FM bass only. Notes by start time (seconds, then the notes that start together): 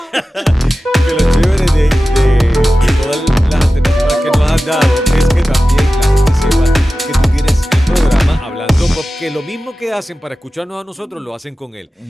1.68 E1
2.16 G1
2.64 E1
3.61 E1
5.55 E1
6.03 G1
6.51 E1
7.14 E1